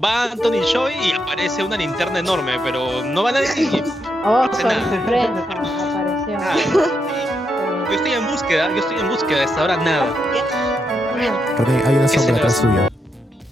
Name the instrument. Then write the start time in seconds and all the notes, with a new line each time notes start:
pipe organ
0.40 D4
0.61 E4
0.98 F#4
1.38 D4
1.77 E4
1.93 G#4
2.33 F#4
2.51 E4
2.90 D4
3.28 C#4
3.65 D4
4.05 E4
4.24 F#4
4.43 G4
4.81 F#4
5.19 E4
5.57 D4
6.34 C#4
6.52 A4
6.70 E4 B4
6.89 D4
7.09 C#4 C#5
7.28 B3
7.48 C#4 A4
7.67 D4
7.86 D#4 B4
8.05 D#5
8.22 C#4
8.43 C#5
8.62 D#4 B4
8.81 E4
8.99 F#4 A4
9.18 D#4
9.38 E4 G#4
9.56 F#4
9.75 E4 A4
9.95 D4
10.15 C#4 B4
10.32 C#5
10.51 B3 D5
10.88 A3 C#5
11.09 B3
11.27 C#4 B4
11.46 D4
11.65 E4 A4
12.39 F#4 A4
12.58 D2 D3
12.77 E2 E3 C#5